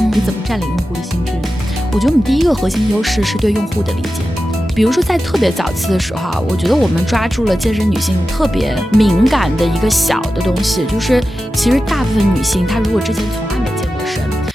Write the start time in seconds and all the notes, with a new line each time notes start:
Already playing: F#3 B3 D4
0.13 B1 B3, snare, closed hi-hat
0.30 closed hi-hat
0.45 B1 F#4, kick, closed hi-hat, mid tom
0.62 B4, closed hi-hat
0.78 B1, kick, closed hi-hat
0.95 B3, closed hi-hat
1.11 B1, closed hi-hat, mid tom
1.27 F#4, closed hi-hat
1.44 B1 B3, snare, closed hi-hat
1.59 snare, closed hi-hat, mid tom
1.76 B1 F#4, closed hi-hat
1.92 B4, kick, closed hi-hat
2.08 B1, kick, closed hi-hat
2.25 B3, closed hi-hat
2.41 F#1, kick, closed hi-hat
2.57 F#4, closed hi-hat
2.74 B1 B3, snare, closed hi-hat
2.90 closed hi-hat
3.06 B1 F#4, closed hi-hat
3.23 B4, closed hi-hat, mid tom
3.39 E2 D3 E3 E4, kick, closed hi-hat
3.55 E4, closed hi-hat
3.72 E2, closed hi-hat, mid tom
3.88 B4, closed hi-hat
4.04 E2 E4, snare, closed hi-hat
4.20 closed hi-hat, mid tom
4.37 E2 B4, closed hi-hat
4.53 E5, closed hi-hat
4.69 E2, kick, closed hi-hat
4.86 E4, closed hi-hat
5.02 E2, kick, closed hi-hat
5.19 B4, closed hi-hat
5.35 E2 E4, snare, closed hi-hat
5.51 closed hi-hat
5.66 E2 B4, kick, closed hi-hat, mid tom
5.84 E5, closed hi-hat
6.00 E2, kick, closed hi-hat
6.17 E4, closed hi-hat
6.33 E2, closed hi-hat, mid tom
6.49 B4, closed hi-hat
6.65 E2 E4, snare, closed hi-hat
6.81 snare, closed hi-hat, mid tom
6.98 E2 B4, closed hi-hat
7.14 E5, kick, closed hi-hat
7.31 E1, kick, closed hi-hat
7.47 E4, closed hi-hat
7.63 E2, kick, closed hi-hat
7.80 B4, closed hi-hat
7.95 E2 E4, snare, closed hi-hat
8.12 closed hi-hat
8.28 E1 B4, closed hi-hat
8.45 E5, closed hi-hat, mid tom
8.61 A1 C#3 A3 B4, kick, closed hi-hat
8.77 A3, closed hi-hat
8.94 A1 A4, closed hi-hat, mid tom
9.09 E4, closed hi-hat
9.26 A1 A3, snare, closed hi-hat
9.43 closed hi-hat, mid tom
9.59 A1 E4 F#4, closed hi-hat
9.75 A4, closed hi-hat
9.92 A1 E4, kick, closed hi-hat
10.08 A3, closed hi-hat
10.24 A1, kick, closed hi-hat
10.40 E4, closed hi-hat
10.56 A1 A3 A4, snare, closed hi-hat
10.74 closed hi-hat
10.89 A1 E4, kick, closed hi-hat, mid tom
11.06 A4, closed hi-hat
11.22 A1, kick, closed hi-hat
11.38 A3, closed hi-hat
11.54 A1 G#4, closed hi-hat, mid tom
11.71 E4, closed hi-hat
11.87 A1 A3 A4, snare, closed hi-hat
12.04 snare, closed hi-hat, mid tom
12.20 A1 E4, closed hi-hat
12.36 A4, kick, closed hi-hat
12.52 A1 B4, kick, closed hi-hat
12.69 A3, closed hi-hat
12.85 E2 E4, kick, closed hi-hat
13.01 E4, closed hi-hat
13.17 A1 A3, snare, closed hi-hat
13.34 closed hi-hat
13.50 A1 E4 F#4, closed hi-hat
13.66 A4, closed hi-hat, mid tom
13.83 D2 D3 F#3, kick, closed hi-hat
13.99 D4, closed hi-hat
14.16 D2, closed hi-hat, mid tom
14.32 A4, closed hi-hat
14.48 D2, snare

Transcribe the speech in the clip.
你怎么占领用户的心智呢？我觉得我们第一个核心优势是对用户的理解。比如说在特别早期的时候，我觉得我们抓抓住了健身女性特别敏感的一个小的东西，就是其实大部分女性，她如果之前从来没健过身，